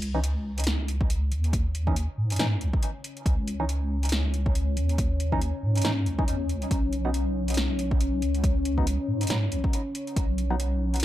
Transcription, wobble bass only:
0, 0, Header, 1, 2, 480
1, 0, Start_track
1, 0, Key_signature, 4, "minor"
1, 0, Tempo, 431655
1, 1702, Time_signature, 4, 2, 24, 8
1, 12278, End_track
2, 0, Start_track
2, 0, Title_t, "Wobble bass"
2, 0, Program_c, 0, 39
2, 0, Note_on_c, 0, 37, 97
2, 1462, Note_on_c, 0, 39, 88
2, 1478, Note_off_c, 0, 37, 0
2, 2302, Note_off_c, 0, 39, 0
2, 2423, Note_on_c, 0, 44, 93
2, 2646, Note_off_c, 0, 44, 0
2, 2663, Note_on_c, 0, 44, 99
2, 2903, Note_on_c, 0, 37, 105
2, 2920, Note_off_c, 0, 44, 0
2, 3030, Note_off_c, 0, 37, 0
2, 3622, Note_on_c, 0, 37, 99
2, 5302, Note_on_c, 0, 39, 88
2, 5319, Note_off_c, 0, 37, 0
2, 6143, Note_off_c, 0, 39, 0
2, 6262, Note_on_c, 0, 44, 95
2, 6486, Note_off_c, 0, 44, 0
2, 6502, Note_on_c, 0, 44, 100
2, 6741, Note_on_c, 0, 37, 103
2, 6758, Note_off_c, 0, 44, 0
2, 6981, Note_on_c, 0, 40, 93
2, 6998, Note_off_c, 0, 37, 0
2, 7222, Note_on_c, 0, 37, 88
2, 7238, Note_off_c, 0, 40, 0
2, 7446, Note_off_c, 0, 37, 0
2, 7461, Note_on_c, 0, 35, 99
2, 9140, Note_on_c, 0, 37, 89
2, 9157, Note_off_c, 0, 35, 0
2, 9982, Note_off_c, 0, 37, 0
2, 10101, Note_on_c, 0, 44, 97
2, 10325, Note_off_c, 0, 44, 0
2, 10342, Note_on_c, 0, 44, 100
2, 10580, Note_on_c, 0, 35, 106
2, 10597, Note_off_c, 0, 44, 0
2, 10708, Note_off_c, 0, 35, 0
2, 11303, Note_on_c, 0, 35, 100
2, 12278, Note_off_c, 0, 35, 0
2, 12278, End_track
0, 0, End_of_file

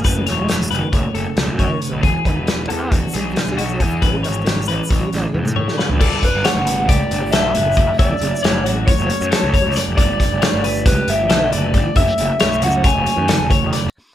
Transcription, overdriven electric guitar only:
0, 0, Header, 1, 2, 480
1, 0, Start_track
1, 0, Tempo, 441501
1, 51, Time_signature, 9, 3, 24, 8
1, 15110, End_track
2, 0, Start_track
2, 0, Title_t, "Overdriven electric guitar"
2, 0, Program_c, 0, 29
2, 6536, Note_on_c, 0, 69, 84
2, 6784, Note_off_c, 0, 69, 0
2, 6786, Note_on_c, 0, 71, 82
2, 7005, Note_off_c, 0, 71, 0
2, 7014, Note_on_c, 0, 78, 98
2, 7492, Note_off_c, 0, 78, 0
2, 7497, Note_on_c, 0, 74, 94
2, 7957, Note_off_c, 0, 74, 0
2, 7961, Note_on_c, 0, 76, 99
2, 8644, Note_off_c, 0, 76, 0
2, 8689, Note_on_c, 0, 74, 77
2, 9167, Note_off_c, 0, 74, 0
2, 9167, Note_on_c, 0, 73, 77
2, 9368, Note_off_c, 0, 73, 0
2, 9643, Note_on_c, 0, 73, 93
2, 10564, Note_off_c, 0, 73, 0
2, 10841, Note_on_c, 0, 74, 86
2, 11817, Note_on_c, 0, 71, 90
2, 11835, Note_off_c, 0, 74, 0
2, 12062, Note_off_c, 0, 71, 0
2, 12067, Note_on_c, 0, 76, 92
2, 12524, Note_off_c, 0, 76, 0
2, 12529, Note_on_c, 0, 74, 93
2, 13011, Note_off_c, 0, 74, 0
2, 13015, Note_on_c, 0, 76, 98
2, 13740, Note_off_c, 0, 76, 0
2, 13744, Note_on_c, 0, 78, 89
2, 13984, Note_off_c, 0, 78, 0
2, 13990, Note_on_c, 0, 80, 87
2, 14656, Note_off_c, 0, 80, 0
2, 15110, End_track
0, 0, End_of_file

